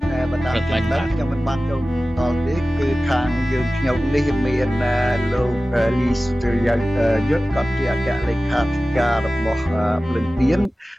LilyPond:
<<
  \new Staff \with { instrumentName = "Cello" } { \time 6/8 \key e \phrygian \tempo 4. = 56 d'8 e'4 b8 c'8 b8 | b8 d'4 e'4 d'8~ | d'8 e'4 b8 c'8 b8 | b8 d'4 e'4 d'8~ |
d'8 e'4 b8 c'8 b8 | }
  \new Staff \with { instrumentName = "Upright piano" } { \clef bass \time 6/8 \key e \phrygian e8 e8 e8 e8 e8 e8 | e8 e8 e8 e8 e8 e8 | g8 g8 g8 g8 g8 g8 | g8 g8 g8 g8 g8 g8 |
e8 g4 g4 g8 | }
  \new Staff \with { instrumentName = "Fretless electric bass" } { \clef bass \time 6/8 \key e \phrygian e,,4. gis,,4 f,,8 | e,,4. gis,,4 f,,8 | g,,4. b,,4 f,,8 | g,,4. b,,4 b,,8 |
c,4. e,4 b,,8 | }
>>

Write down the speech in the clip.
បើតាមខ្ញុំដឹងខ្ញុំមិនបានចូលតល់ទេគឺខាងយើងខ្ញុំនេះមានលោកលីសុទរិយយុទ្ធគាត់ជាអគ្គលេខាធិការរបស់ភ្លឹងទៀន